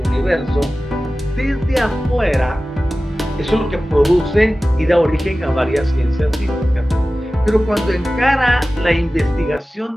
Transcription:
Already playing: B4
0.05 G1 D3 B3 D4 G4 B4, kick, closed hi-hat
0.48 A1 B3 D4 G4 B4, kick
0.62 snare, closed hi-hat, high bongo
0.91 A1 B3 D4 G4 B4, low bongo
1.05 high bongo
1.19 G1, closed hi-hat
1.62 F1, kick
1.76 cross-stick, snare, closed hi-hat
1.91 B3 D4 G4 B4, high bongo
2.05 G1, kick, low bongo
2.34 E1 G3 D4 E4 G4 B4, kick, closed hi-hat
2.76 F1 D4 E4 G4 B4, kick
2.91 closed hi-hat, high bongo
3.19 F1 D4 E4 G4 B4, cross-stick, snare, low bongo
3.33 high bongo
3.48 E1 D4 E4 G4 B4, closed hi-hat
3.91 E1 D4 E4 G4 B4, kick
4.05 cross-stick, snare, closed hi-hat
4.19 D4 E4 G4 B4, high bongo
4.33 F1, kick, low bongo
4.62 C2 C4 E4 G4 B4, kick, closed hi-hat
4.91 high bongo
5.05 D2 C4 E4 G4 B4, kick
5.19 snare, closed hi-hat, high bongo
5.48 D2 C4 E4 G4 B4, low bongo
5.62 high bongo
5.76 C2, closed hi-hat
6.19 B1, kick
6.33 cross-stick, snare, closed hi-hat
6.48 C4 E4 G4 B4, high bongo
6.62 C2, kick, low bongo
6.90 A1 C4 E4 A4 B4, kick, closed hi-hat
7.33 B1 C4 E4 A4 B4, kick
7.48 closed hi-hat, high bongo
7.76 B1 C4 E4 A4 B4, cross-stick, snare, low bongo
7.91 high bongo
8.05 A1 C4 E4 A4 B4, closed hi-hat
8.47 G1 C4 E4 A4 B4, kick
8.62 cross-stick, snare, closed hi-hat
8.76 C4 E4 A4 B4, high bongo
8.91 A1, kick, low bongo
9.19 G1 D3 B3 D4 G4 B4, kick, closed hi-hat

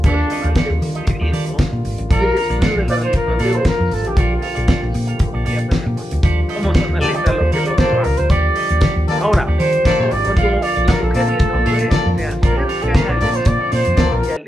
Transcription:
Already playing: D3 G3 F4
0.04 D#2 A#3 D4 G4 A4 D5, kick, closed hi-hat
0.30 G4 A4 D#5, open hi-hat
0.44 D#2 G4 A4 D5, closed hi-hat
0.55 G4 A4 D5, kick, snare, closed hi-hat
0.70 D#2, muted clean electric guitar stroke
0.82 D#3, muted clean electric guitar stroke, open hi-hat
0.95 G4 A4 D#5, closed hi-hat
1.07 muted clean electric guitar stroke, kick, closed hi-hat
1.21 D#2 G4 A4 D5
1.32 D#3 G4 A4 D5, open hi-hat
1.46 muted clean electric guitar stroke, closed hi-hat
1.59 muted clean electric guitar stroke, kick, snare, closed hi-hat
1.72 A#2, muted clean electric guitar stroke
1.85 G#1, open hi-hat
1.98 A1, muted clean electric guitar stroke, closed hi-hat
2.10 A#1 F3 F4 A4 A#4 D5, kick, closed hi-hat
2.35 F4 A4 F5, open hi-hat
2.50 A#1 F4 A4 D5, closed hi-hat
2.61 F4 A4 D5, kick, snare, closed hi-hat
2.76 A#1, muted clean electric guitar stroke
2.88 A#2 D5, muted clean electric guitar stroke, open hi-hat
3.01 F4 A4 C5 F5, closed hi-hat
3.13 A#4, muted clean electric guitar stroke, kick, closed hi-hat
3.27 A#1 F4 A4 D5
3.39 A#2 F4 A4 D5, open hi-hat
3.52 C5, muted clean electric guitar stroke, closed hi-hat
3.65 A#4, muted clean electric guitar stroke, kick, snare, closed hi-hat
3.77 F2, muted clean electric guitar stroke
3.91 G#1 A4, open hi-hat
4.04 A1 G4, muted clean electric guitar stroke, closed hi-hat
4.16 A#1 F4 G4 A4 D5, kick, closed hi-hat
4.20 F4
4.41 F4 A4 F5, open hi-hat
4.55 A#1 F4 A4 D5, closed hi-hat
4.67 F4 A4 D5, kick, snare, closed hi-hat
4.81 A#1, muted clean electric guitar stroke
4.94 A#2, muted clean electric guitar stroke, open hi-hat
5.07 F4 A4 F5, closed hi-hat
5.19 muted clean electric guitar stroke, kick, closed hi-hat
5.33 A#1 F4 A4 D5
5.45 A#2 F4 A4 D5, open hi-hat
5.59 muted clean electric guitar stroke, closed hi-hat
5.71 muted clean electric guitar stroke, kick, snare, closed hi-hat
5.86 A#2, muted clean electric guitar stroke
5.97 open hi-hat
6.11 D2, muted clean electric guitar stroke, closed hi-hat
6.22 D#2 G3 F4 G4 A4 D5, kick, closed hi-hat
6.49 G4 A4 D#5, open hi-hat
6.63 D#2 G4 A4 D5, closed hi-hat
6.74 G4 A4 D5, kick, snare, closed hi-hat
6.88 D#2, muted clean electric guitar stroke
7.01 D#3 A#3 G4 A4 D5, muted clean electric guitar stroke, open hi-hat
7.14 G4 A4 D5 D#5, closed hi-hat
7.26 C5, muted clean electric guitar stroke, kick, closed hi-hat
7.40 D#2 G4 A4 D5
7.52 D#3 G4 A4 A#4 D5, open hi-hat
7.66 D5, muted clean electric guitar stroke, closed hi-hat
7.78 A#3 A4 C5 D5, muted clean electric guitar stroke, kick, snare, closed hi-hat
7.92 A#2, muted clean electric guitar stroke
8.03 C#2 A#4, open hi-hat
8.17 D2 C5, muted clean electric guitar stroke, closed hi-hat
8.30 D#2 G4 A4 D5, kick, closed hi-hat
8.55 G4 A4 D#5, open hi-hat
8.69 D#2 G4 A4 D5, closed hi-hat
8.81 G4 A4 D5, kick, snare, closed hi-hat
8.96 D#2, muted clean electric guitar stroke
9.07 D#3 A#3 A4 D5, muted clean electric guitar stroke, open hi-hat
9.21 G4 A4 D#5, closed hi-hat
9.33 muted clean electric guitar stroke, kick, closed hi-hat
9.47 D#2 G4 A4 D5
9.58 D#3 G4 A4 C5 D5, open hi-hat
9.72 muted clean electric guitar stroke, closed hi-hat
9.84 A#3 G4 A4 D5, kick, snare, closed hi-hat
9.98 A#2, muted clean electric guitar stroke
10.11 G#1 D5, muted clean electric guitar stroke, open hi-hat
10.24 A1 G4 A4 D5, closed hi-hat
10.36 A#1 D3 A#3 F4 A4 D5 F5, kick, closed hi-hat
10.51 F5
10.62 F4 A4 D5 F5, open hi-hat
10.76 A#1 F4 A4 D5, closed hi-hat
10.88 F4 A4 A#4 D5, kick, snare, closed hi-hat
11.02 A#1 A4, muted clean electric guitar stroke
11.13 A#2 A#3 A4 D5, muted clean electric guitar stroke, open hi-hat
11.27 F4 A4 F5, closed hi-hat
11.39 muted clean electric guitar stroke, kick, closed hi-hat
11.53 A#1 F4 A4 D5
11.65 A#2 F4 A4 D5, open hi-hat
11.79 muted clean electric guitar stroke, closed hi-hat
11.91 A#3 A4 D5, muted clean electric guitar stroke, kick, snare, closed hi-hat
12.05 F2, muted clean electric guitar stroke
12.18 G#1, open hi-hat
12.30 A1, muted clean electric guitar stroke, closed hi-hat
12.41 A#1 C4 F4 A4 A#4 D5, kick, closed hi-hat
12.57 G4
12.67 F4 A4 F5, open hi-hat
12.81 A#1 F4 A4 D5, closed hi-hat
12.94 F4 A4 A#4 D5, kick, snare, closed hi-hat
13.07 A#1 D5, muted clean electric guitar stroke
13.20 A#2 A#3 A4 D5, muted clean electric guitar stroke, open hi-hat
13.33 F4 A4 C5 F5, closed hi-hat
13.45 A#2 D5, muted clean electric guitar stroke, kick, closed hi-hat
13.60 F4 A4 D5
13.72 A#2 F4 A4 C5 D5, open hi-hat
13.85 F2, muted clean electric guitar stroke, closed hi-hat
13.97 D2 A#3 A4 D5, muted clean electric guitar stroke, kick, snare, closed hi-hat
14.11 A#1 A#4, muted clean electric guitar stroke
14.23 open hi-hat

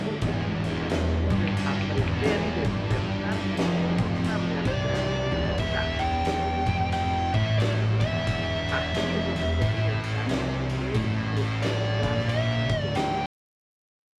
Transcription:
0.21 E1 E2, kick, crash
0.64 crash
0.88 E1 E2, snare, crash
1.30 G1 G2, kick, crash
1.57 crash
1.98 E1 E2, kick, crash
2.23 snare, crash
2.64 G1 G2, kick, crash
2.91 kick, crash
3.31 crash
3.57 F1 F2, snare, crash
3.98 F1 F2, kick, crash
4.14 snare
4.24 crash
4.65 C2 C3 D5, kick, crash
4.94 snare
5.32 E1 E2, mid tom
5.45 floor tom
5.57 E1 E2 E5, kick, ride
5.99 G5, ride
6.25 snare, ride
6.66 F1 F2, kick, ride
6.92 G5, ride
7.33 A1 A2 E5, kick, ride
7.58 D5, snare, ride
8.00 E1 E2 E5, kick, ride
8.27 kick, ride
8.69 ride
8.93 F1 F2, snare, ride
9.35 E1 E2, ride
9.60 A1 A2, kick, ride
10.04 ride
10.27 C2 C3, snare, ride
10.70 ride
10.94 A1 A2, kick, ride
11.36 ride
11.62 D5, snare, ride
12.02 A#1 A#2, kick, ride
12.19 snare
12.29 E5, ride
12.69 D2 D3, kick, ride
12.81 D5
12.95 G5, snare, ride

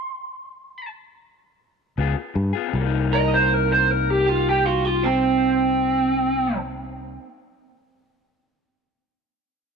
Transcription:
Already playing: C6
1.98 C#2 C#3 B3 F4 G#4
2.16 muted clean electric guitar stroke
2.34 G2, muted clean electric guitar stroke
2.53 B3 F4 G#4
2.67 C3
2.73 C2 G3
2.81 A#3
2.86 D#4
3.13 A#4 D#5
3.34 C5
3.54 A#4
3.73 C5
3.91 A#4
4.10 G4
4.27 F4 G4
4.49 G4
4.66 F4 F#4
4.85 F4 G4
5.03 C4

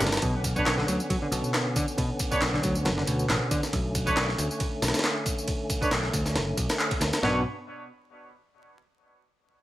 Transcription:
Already playing: G3 A3 C#4
0.00 G1 C#3, snare, ride, tambourine
0.07 snare, ride
0.12 snare, ride, tambourine
0.17 snare, ride
0.22 B1 B2 D3 B3 C#4, kick, ride, tambourine
0.44 kick, ride, tambourine
0.56 D4 B4 C#5, kick, tambourine
0.66 B1, snare, clap, ride, tambourine
0.78 D3, snare
0.88 D2 F#3, ride, tambourine
1.00 tambourine
1.10 F#3, kick, ride, tambourine
1.22 D3
1.32 B1 B2, ride, tambourine
1.44 tambourine
1.54 snare, clap, ride, tambourine
1.76 D3, kick, ride, tambourine
1.88 tambourine
1.97 B2, kick, ride, tambourine
2.19 kick, ride, tambourine
2.31 D4 B4 C#5, muted picked electric bass stroke, kick, tambourine
2.41 B1, snare, clap, ride, tambourine
2.54 D3, snare
2.63 D2 F#3, kick, ride, tambourine
2.75 tambourine
2.85 F#1 F#3, snare, ride, tambourine
2.97 D3, snare
3.07 D2 B2, ride, tambourine
3.19 tambourine
3.29 A1, snare, clap, ride, tambourine
3.51 D3, kick, ride, tambourine
3.63 snare, tambourine
3.73 B1 A3, kick, ride, tambourine
3.95 kick, ride, tambourine
4.07 D4 B4 C#5, kick, tambourine
4.17 B1, snare, clap, ride, tambourine
4.29 snare
4.38 D2, ride, tambourine
4.51 tambourine
4.60 kick, ride, tambourine
4.82 B1, snare, ride, tambourine
4.88 snare, ride
4.94 snare, ride, tambourine
4.99 snare, ride
5.04 snare, clap, ride, tambourine
5.26 kick, ride, tambourine
5.38 tambourine
5.48 kick, ride, tambourine
5.70 kick, ride, tambourine
5.82 D4 B4 C#5, muted picked electric bass stroke, kick, tambourine
5.91 B1, snare, clap, ride, tambourine
6.04 snare
6.13 D2, kick, ride, tambourine
6.26 snare, tambourine
6.35 F#1, snare, ride, tambourine
6.57 B1, kick, ride, tambourine
6.69 snare, ride, tambourine
6.79 clap, tambourine
6.91 kick, ride
7.01 D2, snare, ride, tambourine
7.13 snare, ride, tambourine
7.22 B1 B2 B3 C#4 D4 F#4 B4 C#5, snare, floor tom

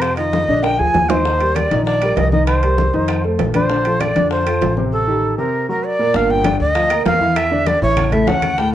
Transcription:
Already playing: F2 C3 C4 C5
0.01 C5, high bongo, high conga, high timbale, claves
0.17 D#3 D#4 F4 D#5, high conga, high timbale
0.33 high bongo, high conga, low timbale
0.48 A#1 D3 D4 D5, high bongo
0.63 G5, high bongo, high conga, high timbale, claves
0.79 D2 F3 F4 G#4 G#5, high bongo, high conga
0.94 D#2, high bongo, low bongo, high conga, low timbale
1.10 D#3 D#4 C5 D#5, high bongo, high conga, low timbale, claves
1.25 D#3 D#4 D#5, high bongo, high conga
1.40 G3 G4 A#4, high conga, high timbale
1.55 D5, high bongo, high conga, high timbale, low timbale, claves
1.71 A#1 D#3 D#4 D#5, high bongo, high conga, high timbale
1.85 D5, high bongo, high conga
2.01 G3 G4 A#4, high bongo, high conga, high timbale, claves
2.16 C2 D#5, high bongo, low bongo, high conga, high timbale, low timbale
2.32 D#3 D#4 D#5, high bongo, high conga
2.46 C5, high bongo, high conga, high timbale, claves
2.63 G3 G4 A#4, high conga, high timbale
2.78 high bongo, high conga, low timbale
2.93 F2 D#3 D#4 D#5, high bongo
3.08 high bongo, high conga, high timbale, claves
3.24 A3 A4 C5, high bongo, high conga
3.39 A#1, high bongo, low bongo, high conga, high timbale, low timbale
3.54 D3 D4 C5 D5, high bongo, high conga, high timbale, claves
3.70 D3 D4 D5, high bongo
3.85 F3 F4 A4, high conga, high timbale
4.00 D5, high bongo, high conga, high timbale, low timbale, claves
4.16 F2 D3 D4 D5, high bongo, high conga, high timbale
4.31 C5, high bongo, high conga
4.46 F3 F4 A4, high bongo, high conga, high timbale, claves
4.61 A1, high bongo, low bongo, high conga, high timbale, low timbale
4.76 C3 C4 C5, high bongo, high conga
4.92 A4
5.07 D#3 D#4 G4
5.38 C3 C4 A#4 C5
5.69 F#3 F#4 A#4
5.86 D5
5.99 A#2 A#3 A#4
6.14 G1 A#2 A#3 A#4 F5, high bongo, high conga
6.30 G5, high bongo, high conga
6.44 D3 D4 D5, high bongo, high conga, high timbale, low timbale, claves
6.60 D2 D#5, high bongo, high conga
6.75 F3 F4 F5, high bongo, high conga, high timbale
6.90 A#3 A#4 A#5, high conga, high timbale, claves
7.06 E2 F5, high bongo, low bongo, high conga, low timbale
7.21 E3 E4 E5, high bongo, high conga
7.36 E5, high bongo, high conga, high timbale, claves
7.51 D3 D4 D5, high conga
7.67 D5, high bongo, high conga, high timbale, low timbale
7.82 A1 E3 E4 C#5 E5, high bongo, high conga
7.97 high bongo, high conga, low conga, high timbale, claves
8.12 A2 A3 A4 E5, high bongo, high conga, low conga, high timbale
8.27 D2 C#3 C#4 C#5 F#5, high bongo, low bongo, high conga, low timbale
8.42 high bongo, high conga, high timbale, claves
8.58 A2 A3 A4 G5, high bongo, high conga

